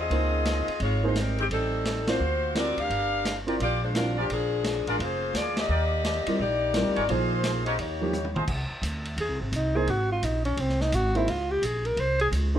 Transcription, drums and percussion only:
0.11 ride
0.45 snare, hi-hat pedal, ride
0.68 ride
0.80 ride
1.15 snare, hi-hat pedal, ride
1.38 ride
1.51 ride
1.85 snare, hi-hat pedal, ride
2.07 snare, ride
2.55 snare, hi-hat pedal, ride
2.78 ride
2.90 ride
3.25 snare, hi-hat pedal, ride
3.48 ride
3.60 ride
3.95 snare, hi-hat pedal, ride
4.30 ride
4.64 snare, hi-hat pedal, ride
4.87 ride
5.00 ride
5.34 snare, hi-hat pedal, ride
5.57 snare, ride
6.04 snare, hi-hat pedal, ride
6.26 ride
6.74 snare, hi-hat pedal, ride
6.96 ride
7.09 ride
7.44 snare, hi-hat pedal, ride
7.66 ride
7.79 ride
8.13 hi-hat pedal, high tom
8.25 high tom
8.36 mid tom
8.47 kick, crash
8.83 hi-hat pedal, ride
9.05 ride
9.18 ride
9.53 hi-hat pedal, ride
9.87 ride
10.23 hi-hat pedal, ride
10.45 ride
10.57 ride
10.69 snare
10.80 snare
10.92 hi-hat pedal, ride
11.15 ride
11.28 ride
11.63 hi-hat pedal, ride
11.85 ride
11.97 ride
12.19 ride
12.32 hi-hat pedal, ride

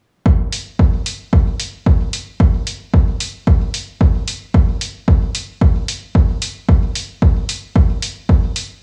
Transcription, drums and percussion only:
0.26 kick
0.52 open hi-hat
0.79 kick
1.06 open hi-hat
1.33 kick
1.60 open hi-hat
1.86 kick
2.13 open hi-hat
2.40 kick
2.67 open hi-hat
2.94 kick
3.20 open hi-hat
3.47 kick
3.74 open hi-hat
4.01 kick
4.28 open hi-hat
4.54 kick
4.81 open hi-hat
5.08 kick
5.35 open hi-hat
5.61 kick
5.88 open hi-hat
6.15 kick
6.42 open hi-hat
6.69 kick
6.95 open hi-hat
7.22 kick
7.49 open hi-hat
7.76 kick
8.02 open hi-hat
8.29 kick
8.56 open hi-hat

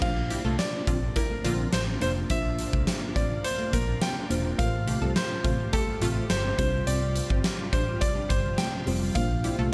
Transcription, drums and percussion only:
0.02 kick, crash
0.30 closed hi-hat
0.59 snare, closed hi-hat
0.87 kick, closed hi-hat
1.16 kick, closed hi-hat
1.45 closed hi-hat
1.73 snare, closed hi-hat
2.01 closed hi-hat
2.30 kick, closed hi-hat
2.59 closed hi-hat
2.73 kick
2.87 snare, closed hi-hat
3.16 kick, closed hi-hat
3.44 closed hi-hat
3.73 kick, closed hi-hat
4.02 snare, closed hi-hat
4.31 closed hi-hat
4.59 kick, closed hi-hat
4.88 closed hi-hat
5.16 snare, closed hi-hat
5.45 kick, closed hi-hat
5.73 kick, closed hi-hat
6.02 closed hi-hat
6.30 snare, closed hi-hat
6.59 kick, closed hi-hat
6.87 closed hi-hat
7.16 closed hi-hat
7.30 kick
7.44 snare, closed hi-hat
7.73 kick, closed hi-hat
8.01 kick, closed hi-hat
8.30 kick, closed hi-hat
8.58 snare, closed hi-hat
8.87 open hi-hat
9.15 kick, closed hi-hat
9.44 closed hi-hat

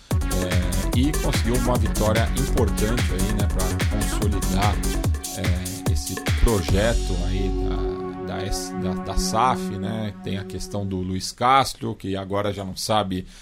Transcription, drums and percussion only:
0.11 kick, cross-stick, closed hi-hat, shaker
0.21 closed hi-hat, shaker
0.31 open hi-hat, shaker
0.42 cross-stick, closed hi-hat, shaker
0.52 kick, clap, closed hi-hat, shaker
0.62 cross-stick, closed hi-hat, shaker
0.72 open hi-hat, shaker
0.82 cross-stick, closed hi-hat, shaker
0.93 kick, closed hi-hat, shaker
1.03 closed hi-hat, shaker
1.14 cross-stick, open hi-hat, shaker
1.24 closed hi-hat, shaker
1.34 kick, cross-stick, clap, closed hi-hat, shaker
1.44 closed hi-hat, shaker
1.54 cross-stick, open hi-hat, shaker
1.65 closed hi-hat, shaker
1.75 kick, closed hi-hat, shaker
1.85 cross-stick, closed hi-hat, shaker
1.95 open hi-hat, shaker
2.06 cross-stick, closed hi-hat, shaker
2.16 kick, clap, closed hi-hat, shaker
2.26 cross-stick, closed hi-hat, shaker
2.37 open hi-hat, shaker
2.47 closed hi-hat, shaker
2.57 kick, cross-stick, closed hi-hat, shaker
2.68 closed hi-hat, shaker
2.78 cross-stick, open hi-hat, shaker
2.88 closed hi-hat, shaker
2.98 kick, cross-stick, clap, closed hi-hat, shaker
3.08 closed hi-hat, shaker
3.19 open hi-hat, shaker
3.29 cross-stick, closed hi-hat, shaker
3.39 kick, closed hi-hat, shaker
3.50 cross-stick, closed hi-hat, shaker
3.60 open hi-hat, shaker
3.70 cross-stick, shaker
3.81 kick, clap, closed hi-hat, shaker
3.91 closed hi-hat, shaker
4.01 cross-stick, open hi-hat, shaker
4.12 closed hi-hat, shaker
4.22 kick, cross-stick, closed hi-hat, shaker
4.32 closed hi-hat, shaker
4.42 cross-stick, open hi-hat, shaker
4.53 closed hi-hat, shaker
4.62 kick, clap, closed hi-hat, shaker
4.73 cross-stick, closed hi-hat, shaker
4.83 open hi-hat, shaker
4.94 cross-stick, closed hi-hat, shaker
5.04 kick, closed hi-hat, shaker
5.14 cross-stick, closed hi-hat, shaker
5.24 open hi-hat, shaker
5.35 closed hi-hat, shaker
5.45 kick, cross-stick, clap, closed hi-hat, shaker
5.55 closed hi-hat, shaker
5.66 open hi-hat, shaker
5.76 closed hi-hat, shaker
5.86 kick, cross-stick, closed hi-hat, shaker
5.97 closed hi-hat, shaker
6.07 open hi-hat, shaker
6.17 cross-stick, closed hi-hat, shaker
6.27 kick, clap, closed hi-hat, shaker
6.37 cross-stick, closed hi-hat, shaker
6.48 open hi-hat, shaker
6.58 cross-stick, closed hi-hat, shaker
6.68 kick, crash

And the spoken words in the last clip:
é, e conseguiu uma vitória importante aí, né, para consolidar é, esse projeto aí da, da, da, da, SAF, né? Tem a questão do Luiz Castro, que agora já não sabe